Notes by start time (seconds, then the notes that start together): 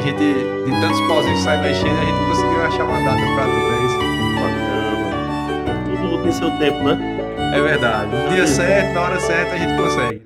Already playing: G2 D3 B4
0.00 D4 F#4
0.16 G4
0.34 B4
0.53 G4
0.71 G#2 B4 G#5
0.89 C#4 C#6
1.08 F4 B4 B5
1.25 F#2 A#4 A#5
1.44 C#4 F#5
1.64 F#4 C#5 E5
1.80 B1 B4 D5
2.00 F#2
2.18 D4
2.37 F#4
2.55 B4
2.73 F#4
2.90 D2 A4 A5
3.09 A2
3.18 B5
3.27 D4 C#6
3.45 F#4 D6
3.64 A4
3.83 F#4
4.00 D2 G4 B5
4.19 A2
4.36 C#4 A5
4.55 E4 G5
4.74 A4
4.92 E4
5.11 D2 F#4 D5
5.29 D4 A5
5.48 F#4 A4 G5
5.66 B1 D4 F#5
5.86 D4
5.94 E5
6.04 F#4 B4 D5
6.24 A1 F#4 F#5
6.43 D4
6.61 A4 D5
6.80 A1 B4
7.00 E4 A4
7.18 G4 A4 C#5
7.37 D2 F#5
7.55 F#4 A4 D5 C#6
7.75 B5
7.93 F#4 A5
8.11 F#4 A4 D5 G5
8.29 F#5
8.48 C#2 A4 E5
8.67 G4 A4 E5
9.04 C#5
9.22 G4 A4 D5 E5
9.41 E5
9.59 D2 F#5
9.78 F#4 A4 D5 D6
9.97 C#6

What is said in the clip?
gente, de tantos pauzinhos que sai mexendo, a gente conseguiu achar uma data para tu, não é isso? Bacana. É, tudo tem seu tempo, né? É verdade. No já dia diz... certo, na hora certa, a gente consegue,